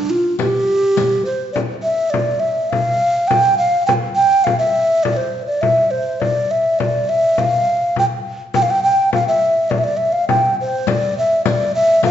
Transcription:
Already playing: ocarina D4
0.10 ocarina F4
0.39 ocarina G4, riq, frame drum
0.68 riq
0.97 riq, frame drum
1.25 ocarina C5, frame drum
1.53 ocarina D5, frame drum
1.83 ocarina E5, frame drum
2.10 ocarina D5, frame drum
2.40 ocarina E5
2.70 ocarina F5, frame drum
3.01 frame drum
3.28 ocarina G5, frame drum
3.58 ocarina F5
3.86 ocarina G5, frame drum
4.15 ocarina G5
4.44 ocarina F5, frame drum
4.58 ocarina E5
5.03 ocarina D5, frame drum
5.17 ocarina C5
5.46 ocarina D5
5.61 ocarina E5, frame drum
5.91 ocarina C5
6.20 ocarina D5, frame drum
6.51 ocarina E5, frame drum
6.79 ocarina D5, frame drum
7.09 ocarina E5
7.38 ocarina F5, frame drum
7.68 frame drum
7.96 ocarina G5, frame drum
8.54 ocarina G5, frame drum
8.62 ocarina F5
8.70 ocarina G5
8.83 ocarina G5, frame drum
9.13 ocarina F5, frame drum
9.28 ocarina E5
9.70 ocarina D5, frame drum
9.78 ocarina E5
9.84 ocarina D5
9.97 ocarina E5
10.01 frame drum
10.12 ocarina F5
10.28 ocarina G5, frame drum
10.61 ocarina C5
10.87 ocarina D5, riq, frame drum
11.17 ocarina E5, frame drum
11.45 ocarina D5, riq, frame drum
11.75 ocarina E5
12.03 ocarina F5, riq, frame drum

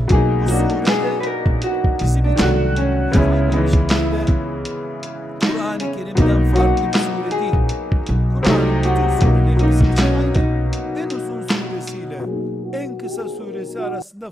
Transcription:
0.08 upright bass B1, upright piano B2 F#3, kick, closed hi-hat
0.12 upright piano A#3 D#4, hollow-body jazz guitar G#4
0.46 upright piano B2 F#3, closed hi-hat
0.50 upright piano A#3 D4, hollow-body jazz guitar F#4
0.59 upright piano D#4
0.70 closed hi-hat
0.85 hollow-body jazz guitar G#4, snare, clap, closed hi-hat
1.20 hollow-body jazz guitar B4, closed hi-hat
1.27 hollow-body jazz guitar A#4
1.46 upright bass A#1, kick
1.62 hollow-body jazz guitar F#4, closed hi-hat
1.84 muted upright bass stroke, kick
1.99 upright bass B1, closed hi-hat
2.24 hollow-body jazz guitar D4
2.36 upright bass C2, upright piano D#3 F#3, snare, clap, closed hi-hat
2.40 upright piano A3 F#4
2.76 hollow-body jazz guitar C#4, closed hi-hat
3.12 upright bass C#2, upright piano C#3 G#3, kick, closed hi-hat
3.16 upright piano B3 E4, hollow-body jazz guitar C#4
3.49 upright piano C#3 G#3, closed hi-hat
3.53 upright piano E3 B3, hollow-body jazz guitar D#4
3.73 kick, closed hi-hat
3.89 hollow-body jazz guitar E4, snare, clap, closed hi-hat
4.27 upright bass C#2, kick, closed hi-hat
4.65 closed hi-hat
5.03 closed hi-hat
5.41 hollow-body jazz guitar D#4, snare, clap, closed hi-hat
5.80 hollow-body jazz guitar C#4, closed hi-hat
6.15 upright bass B1, upright piano B2 F#3, hollow-body jazz guitar D#4, kick, closed hi-hat
6.20 upright piano A#3 D#4
6.53 upright piano B2 F#3, hollow-body jazz guitar F#4, closed hi-hat
6.57 upright piano A#3 D#4
6.77 closed hi-hat
6.93 snare, clap, closed hi-hat
7.31 hollow-body jazz guitar G#4, closed hi-hat
7.53 upright bass A#1, kick
7.69 closed hi-hat
7.92 muted upright bass stroke, kick
8.07 upright bass B1, closed hi-hat
8.43 upright bass C2, upright piano C3 F#3, snare, clap, closed hi-hat
8.47 upright piano A3 D#4
8.83 hollow-body jazz guitar F#4, closed hi-hat
9.19 upright bass B1, upright piano B2 F#3, kick, closed hi-hat
9.23 upright piano A#3 D#4
9.57 upright piano B2 F#3, hollow-body jazz guitar D#4, closed hi-hat
9.61 upright piano A#3 D#4
9.81 kick, snare
9.96 hollow-body jazz guitar C#4, snare, clap, closed hi-hat
10.35 upright bass B1, hollow-body jazz guitar D#4, kick, closed hi-hat
10.73 closed hi-hat
11.10 closed hi-hat
11.48 snare, clap, closed hi-hat
11.87 closed hi-hat
12.20 upright piano B2
12.24 upright piano F#3, hollow-body jazz guitar G#4
12.28 upright piano A#3
12.33 upright piano D#4
12.65 hollow-body jazz guitar F#4
13.03 hollow-body jazz guitar G#4
13.40 hollow-body jazz guitar A#4
13.78 hollow-body jazz guitar F#4

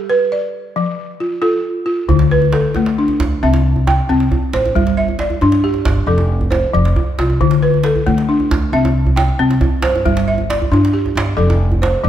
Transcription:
Already playing: balafon G4 A4
0.10 balafon B4
0.32 balafon D5
0.76 balafon F3
1.20 balafon F4
1.42 balafon F4 A4
1.86 balafon F4
2.09 upright bass D2, balafon D3, djembe bass
2.19 djembe slap
2.31 balafon B4, djembe slap
2.42 djembe tone
2.52 balafon A4, djembe slap
2.74 upright bass D3, balafon A3, djembe tone
2.86 djembe slap
2.98 balafon D4
3.08 djembe tone
3.20 upright bass D2, djembe slap, djembe bass
3.32 djembe slap
3.43 upright bass C2, balafon C4 E5
3.54 djembe slap, djembe tone
3.76 djembe slap, djembe bass
3.87 balafon G5, djembe slap, djembe tone
4.09 upright bass C2, balafon C4, djembe slap
4.20 djembe slap
4.32 djembe tone, djembe bass
4.53 upright bass A1, balafon C5, djembe slap
4.65 djembe slap, djembe tone
4.75 upright bass G1, balafon G3, djembe bass
4.87 djembe slap
4.97 balafon E5, djembe slap
5.08 djembe tone
5.19 balafon D5, djembe slap
5.30 djembe bass
5.41 upright bass G2, balafon D4, djembe tone
5.52 djembe slap
5.64 balafon G4
5.74 djembe tone
5.85 upright bass G1, djembe slap, djembe bass
5.95 djembe slap
6.07 upright bass F1, balafon F3 A4
6.18 djembe slap, djembe tone
6.41 djembe slap, djembe bass
6.51 balafon C5, djembe slap, djembe tone
6.74 upright bass F1, balafon F3, djembe slap
6.85 djembe slap
6.96 djembe tone, djembe bass
7.19 upright bass C2, balafon F4, djembe slap
7.30 djembe slap, djembe tone
7.41 upright bass D2, balafon D3, djembe bass
7.51 djembe slap
7.62 balafon B4, djembe slap
7.74 djembe tone
7.84 balafon A4, djembe slap
7.96 djembe bass
8.06 upright bass D3, balafon A3, djembe tone
8.18 djembe slap
8.29 balafon D4
8.40 djembe tone
8.51 upright bass D2, djembe slap, djembe bass
8.63 djembe slap
8.73 upright bass C2, balafon C4 E5
8.85 djembe slap, djembe tone
9.06 djembe slap, djembe bass
9.16 balafon G5, djembe slap, djembe tone
9.39 upright bass C2, balafon C4, djembe slap
9.50 djembe slap
9.61 djembe tone, djembe bass
9.82 upright bass G2, balafon C5, djembe slap
9.95 djembe slap, djembe tone
10.05 upright bass G1, balafon G3, djembe bass
10.17 djembe slap
10.28 balafon E5
10.38 djembe slap, djembe tone
10.50 balafon D5, djembe slap
10.62 djembe bass
10.71 upright bass G2, balafon D4, djembe tone
10.85 djembe slap
10.93 balafon G4
11.06 djembe tone
11.15 upright bass G1, djembe slap
11.37 upright bass F1, balafon F3 A4
11.50 djembe slap, djembe tone
11.72 djembe bass
11.82 balafon C5, djembe slap, djembe tone
12.04 upright bass F1, balafon F3

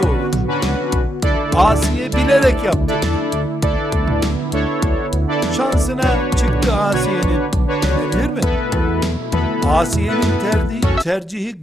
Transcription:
Already playing: analog synth pad D3 B3 F#4, analog polysynth C#4 D4 F#4 B4
0.03 analog synth bass B1, kick, closed hi-hat
0.33 analog synth bass B1, closed hi-hat, mid tom
0.47 analog polysynth C#4 D4 F#4 B4
0.62 analog synth bass C#2, snare, closed hi-hat
0.92 analog synth bass B1, kick, closed hi-hat
1.22 analog synth bass D2, analog synth pad D3 A3 E4, analog polysynth D4 E4 A4 D5, kick, closed hi-hat
1.52 analog synth bass D2, kick, closed hi-hat
1.67 analog synth bass D2, mid tom
1.82 analog synth bass D2, snare, closed hi-hat
2.12 analog synth bass D2, analog polysynth D4 E4 A4 D5, closed hi-hat
2.42 analog synth bass D2, kick, closed hi-hat
2.73 analog synth bass D2, kick, closed hi-hat
2.87 analog polysynth D4 E4 A4 D5
3.02 analog synth bass E2, snare, closed hi-hat
3.32 analog synth bass D2, closed hi-hat
3.62 analog synth bass D2, analog synth pad B3, analog polysynth D4 E4 A4 D5, kick, closed hi-hat
3.92 analog synth bass D2, kick, closed hi-hat
4.07 analog synth bass D2, mid tom
4.22 analog synth bass D2, snare, closed hi-hat
4.52 analog synth bass D2, analog polysynth D4 E4 A4 C#5, closed hi-hat
4.82 analog synth bass D2, kick, closed hi-hat
5.13 analog synth bass D2, closed hi-hat
5.27 analog polysynth D4 E4 A4 D5
5.42 analog synth bass E2, snare, closed hi-hat
5.72 analog synth bass D2, kick, closed hi-hat
6.02 analog synth bass B1, analog synth pad D3 D4, analog polysynth D4 F#4 B4 C#5, kick, closed hi-hat
6.32 analog synth bass B1, kick, closed hi-hat
6.48 analog synth bass B1, mid tom
6.62 analog synth bass B1, snare, closed hi-hat
6.92 analog synth bass B1, analog polysynth D4 F#4 B4 C#5, closed hi-hat
7.22 analog synth bass B1, kick, closed hi-hat
7.53 analog synth bass B1, kick, closed hi-hat
7.67 analog polysynth D4 F#4 B4 C#5
7.82 analog synth bass C#2, snare, closed hi-hat
8.12 analog synth bass B1, closed hi-hat
8.42 analog synth bass E2, analog synth pad B2 A3 E4, analog polysynth B3 E4 A4 B4, kick, closed hi-hat
8.72 analog synth bass E2, kick, closed hi-hat, cowbell
8.88 analog synth bass E2
9.02 analog synth bass E2, snare, closed hi-hat
9.32 analog synth bass E2, analog polysynth B3 E4 A4 B4, closed hi-hat, mid tom
9.62 analog synth bass E2, kick, closed hi-hat
9.93 analog synth bass E2, closed hi-hat, mid tom
10.07 analog polysynth B3 E4 A4 B4
10.22 analog synth bass F#2, snare, closed hi-hat
10.52 analog synth bass E2, kick, closed hi-hat
10.82 analog synth bass F#2, analog synth pad C#3 A3 F#4, analog polysynth C#4 F#4 A4 C#5, kick, closed hi-hat, impact
10.97 synth pluck E5

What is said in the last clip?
olur. Asiye bilerek yaptı bunu. Şansına çıktı Asiye'nin denebilir mi? Asiye'nin tercihi, tercihi